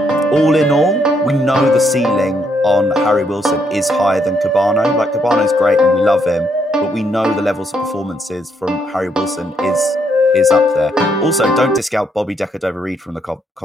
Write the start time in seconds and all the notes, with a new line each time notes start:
Already playing: D3 G#3 D5
0.09 C4 D4
0.36 F4
0.61 G#4
1.05 D4
1.47 D5
1.54 C3 D4 C5
2.00 D5
2.05 C4
2.41 D5
2.46 C5
2.96 D4
3.44 D4 D5
3.90 C4
4.85 D4
5.29 D4 C5
5.79 C4
6.26 D5
6.74 D4
7.25 D4
7.74 C4
8.68 D4
9.16 D4
9.59 C4 D5
10.08 C5
10.51 D4
10.92 G#4
10.97 G3 D4 G4
11.44 C4 D4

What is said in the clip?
all in all, we know the ceiling on Harry Wilson is higher than Kebano. Like Kebano's great and we love him, but we know the levels of performances from Harry Wilson is is up there. Also, don't discount Bobby Decordova-Reid from the co-